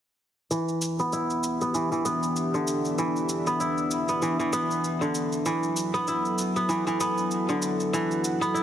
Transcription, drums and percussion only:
0.51 cabasa
0.68 cabasa
0.82 cabasa
0.99 cabasa
1.13 cabasa
1.30 cabasa
1.43 cabasa
1.61 cabasa
1.74 cabasa
1.92 cabasa
2.05 cabasa
2.23 cabasa
2.36 cabasa
2.54 cabasa
2.67 cabasa
2.85 cabasa
2.98 cabasa
3.16 cabasa
3.29 cabasa
3.47 cabasa
3.60 cabasa
3.78 cabasa
3.91 cabasa
4.08 cabasa
4.22 cabasa
4.40 cabasa
4.53 cabasa
4.71 cabasa
4.84 cabasa
5.02 cabasa
5.15 cabasa
5.32 cabasa
5.46 cabasa
5.63 cabasa
5.77 cabasa
5.94 cabasa
6.08 cabasa
6.25 cabasa
6.38 cabasa
6.56 cabasa
6.69 cabasa
6.87 cabasa
7.00 cabasa
7.18 cabasa
7.31 cabasa
7.49 cabasa
7.62 cabasa
7.80 cabasa
7.94 cabasa
8.11 cabasa
8.24 cabasa
8.42 cabasa
8.56 cabasa

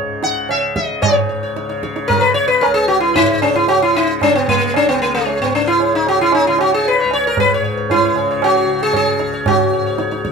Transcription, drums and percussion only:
0.23 tabla te
0.49 tabla na
0.76 tabla ke
1.03 tabla na, tabla ge
1.56 tabla te
1.70 tabla te
1.83 tabla ke
1.96 tabla te
2.10 tabla tin, tabla ge
2.63 tabla na
3.15 tabla tin, tabla ge
3.42 tabla na
3.68 tabla na
4.21 tabla na, tabla ge
4.48 tabla ge
4.74 tabla na
5.27 tabla tin
5.80 tabla tin
6.07 tabla na
6.32 tabla na
6.59 tabla na
6.85 tabla tin
7.11 tabla na
7.37 tabla tin, tabla ge
7.90 tabla tin, tabla ge
8.16 tabla na
8.42 tabla na
8.93 tabla na, tabla ge
9.19 tabla te
9.46 tabla na, tabla ge
9.98 tabla te
10.12 tabla te
10.25 tabla ke

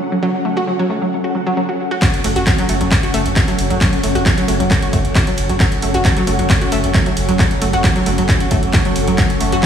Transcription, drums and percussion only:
2.02 kick, clap, closed hi-hat, ride
2.14 closed hi-hat
2.24 open hi-hat, ride
2.36 closed hi-hat
2.47 kick, clap, closed hi-hat, ride
2.58 closed hi-hat
2.69 open hi-hat, ride
2.81 closed hi-hat
2.91 kick, clap, closed hi-hat, ride
3.03 closed hi-hat
3.14 open hi-hat, ride
3.26 closed hi-hat
3.36 kick, clap, closed hi-hat, ride
3.48 closed hi-hat
3.59 open hi-hat, ride
3.70 closed hi-hat
3.81 kick, clap, closed hi-hat, ride
3.93 closed hi-hat
4.03 open hi-hat, ride
4.15 closed hi-hat
4.26 kick, clap, closed hi-hat, ride
4.38 closed hi-hat
4.48 open hi-hat, ride
4.60 closed hi-hat
4.71 kick, clap, closed hi-hat, ride
4.82 closed hi-hat
4.93 kick, open hi-hat, ride
5.05 closed hi-hat
5.15 kick, clap, closed hi-hat, ride
5.27 closed hi-hat
5.38 open hi-hat, ride
5.49 closed hi-hat
5.60 kick, clap, closed hi-hat, ride
5.72 closed hi-hat
5.82 open hi-hat, ride
5.94 closed hi-hat
6.05 kick, clap, closed hi-hat, ride
6.17 closed hi-hat
6.27 open hi-hat, ride
6.39 closed hi-hat
6.50 kick, clap, closed hi-hat, ride
6.61 closed hi-hat
6.72 open hi-hat, ride
6.84 closed hi-hat
6.94 kick, clap, closed hi-hat, ride
7.06 closed hi-hat
7.17 open hi-hat, ride
7.29 closed hi-hat
7.39 kick, clap, closed hi-hat, ride
7.51 closed hi-hat
7.62 open hi-hat, ride
7.73 closed hi-hat
7.84 kick, clap, closed hi-hat, ride
7.96 closed hi-hat
8.06 open hi-hat, ride
8.18 closed hi-hat
8.29 kick, clap, closed hi-hat, ride
8.40 closed hi-hat
8.51 kick, open hi-hat, ride
8.63 closed hi-hat
8.73 kick, clap, closed hi-hat, ride
8.85 closed hi-hat
8.96 open hi-hat, ride
9.08 closed hi-hat
9.18 kick, clap, closed hi-hat, ride
9.30 closed hi-hat
9.41 open hi-hat, ride
9.52 closed hi-hat

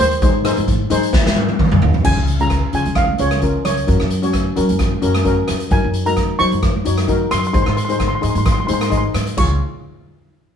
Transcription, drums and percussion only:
0.00 low conga
0.11 closed hi-hat
0.22 kick, closed hi-hat
0.45 cross-stick, closed hi-hat, low conga
0.57 closed hi-hat, high conga
0.68 kick, closed hi-hat
0.90 closed hi-hat, low conga
1.03 closed hi-hat
1.13 kick, snare, high conga
1.26 snare
1.36 high tom, high conga
1.49 high tom, high conga
1.59 kick, mid tom, low conga
1.71 mid tom, high conga
1.81 floor tom, low conga
1.94 floor tom, low conga
2.05 kick, crash
2.27 closed hi-hat
2.39 closed hi-hat, high conga
2.50 kick, cross-stick, closed hi-hat
2.73 closed hi-hat, low conga
2.85 closed hi-hat, high conga
2.95 kick, cross-stick, closed hi-hat, high conga, low conga
3.08 high conga
3.18 closed hi-hat
3.31 cross-stick, closed hi-hat, high conga
3.42 kick, closed hi-hat
3.65 cross-stick, closed hi-hat, low conga
3.77 closed hi-hat
3.88 kick, closed hi-hat
4.00 cross-stick
4.10 closed hi-hat
4.23 closed hi-hat, high conga
4.33 kick, cross-stick, closed hi-hat
4.56 closed hi-hat, low conga
4.69 closed hi-hat, high conga
4.79 kick, cross-stick, closed hi-hat, high conga, low conga
4.92 high conga
5.02 closed hi-hat
5.15 cross-stick, closed hi-hat, high conga
5.25 kick, closed hi-hat
5.48 cross-stick, closed hi-hat, low conga
5.60 closed hi-hat
5.71 kick, closed hi-hat
5.94 closed hi-hat
6.06 closed hi-hat, high conga
6.17 kick, cross-stick, closed hi-hat
6.39 closed hi-hat, low conga
6.51 closed hi-hat, high conga
6.62 kick, cross-stick, closed hi-hat, high conga, low conga
6.74 high conga
6.85 closed hi-hat
6.98 cross-stick, closed hi-hat, high conga
7.08 kick, closed hi-hat
7.31 cross-stick, closed hi-hat, low conga
7.44 closed hi-hat
7.54 kick, closed hi-hat
7.66 cross-stick
7.77 closed hi-hat
7.89 closed hi-hat, high conga
8.00 kick, cross-stick, closed hi-hat
8.23 closed hi-hat, low conga
8.35 closed hi-hat, high conga
8.45 kick, cross-stick, closed hi-hat, high conga, low conga
8.58 high conga
8.68 closed hi-hat, low conga
8.81 cross-stick, closed hi-hat, high conga
8.92 kick, closed hi-hat
9.14 cross-stick, closed hi-hat, low conga
9.27 closed hi-hat
9.37 kick, crash, high conga

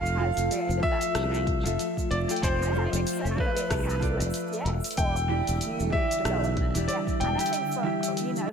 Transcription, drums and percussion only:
0.06 cabasa
0.37 closed hi-hat, cabasa
0.51 closed hi-hat, cabasa
0.70 cabasa
0.83 kick
1.01 closed hi-hat, cabasa
1.15 cross-stick, closed hi-hat, cabasa
1.34 cabasa
1.47 kick, closed hi-hat
1.66 closed hi-hat, cabasa
1.79 closed hi-hat, cabasa
1.97 kick, cabasa
2.11 closed hi-hat
2.29 closed hi-hat, cabasa
2.36 closed hi-hat
2.43 kick, closed hi-hat, cabasa
2.63 cabasa
2.93 closed hi-hat, cabasa
3.07 closed hi-hat, cabasa
3.26 cabasa
3.38 kick
3.57 closed hi-hat, cabasa
3.70 kick, cross-stick, closed hi-hat, cabasa
3.90 cabasa
4.02 kick, closed hi-hat
4.20 closed hi-hat, cabasa
4.34 closed hi-hat, cabasa
4.53 cabasa
4.66 closed hi-hat
4.84 closed hi-hat, cabasa
4.91 closed hi-hat
4.97 kick, closed hi-hat, cabasa
5.16 cabasa
5.47 closed hi-hat, cabasa
5.61 closed hi-hat, cabasa
5.80 cabasa
5.93 kick
6.11 closed hi-hat, cabasa
6.25 cross-stick, closed hi-hat, cabasa
6.44 cabasa
6.57 kick, closed hi-hat
6.75 closed hi-hat, cabasa
6.89 closed hi-hat, cabasa
7.07 kick, cabasa
7.21 closed hi-hat
7.39 closed hi-hat, cabasa
7.46 closed hi-hat
7.53 closed hi-hat, cabasa
7.72 cabasa
8.03 closed hi-hat, cabasa
8.17 closed hi-hat, cabasa
8.36 cabasa

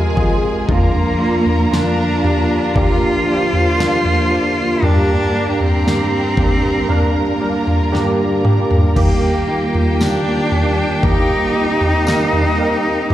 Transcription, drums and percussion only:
0.17 kick
0.69 kick, floor tom
1.46 floor tom
1.74 snare
2.24 floor tom
2.75 kick, floor tom
3.53 floor tom
3.80 snare
4.05 floor tom
4.82 floor tom
5.60 floor tom
5.88 snare
6.37 kick, floor tom
6.89 floor tom
7.67 floor tom
7.95 snare
8.45 mid tom
8.71 floor tom
8.96 kick, floor tom, crash
9.74 floor tom
10.01 snare, tambourine
10.51 floor tom
11.03 kick, floor tom
11.81 floor tom
12.07 snare, tambourine
12.33 floor tom
13.10 floor tom

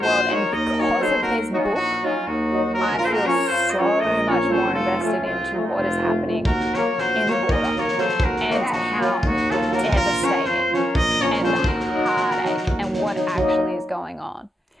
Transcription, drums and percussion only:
6.45 kick
6.60 snare
6.74 snare
6.98 snare
7.26 snare
7.49 kick
7.63 snare
7.76 snare
7.88 snare
7.98 snare
8.09 snare
8.20 kick
8.36 snare
8.51 snare
8.72 snare
9.01 snare
9.23 kick
9.37 snare
9.51 snare
9.62 snare
9.72 snare
9.83 snare
9.92 kick
10.08 snare
10.22 snare
10.45 snare
10.74 snare
10.95 kick
11.10 snare
11.22 snare
11.34 snare
11.44 snare
11.54 snare
11.64 kick
11.80 snare
12.05 snare
12.17 snare
12.31 snare
12.45 snare
12.57 snare
12.67 kick
12.82 snare
12.94 snare
13.05 snare
13.16 snare
13.27 snare
13.38 kick

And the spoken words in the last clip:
world, and because of this book, I feel so much more invested into what is happening in the border and Yeah. how devastating and the heartache and what actually is going on.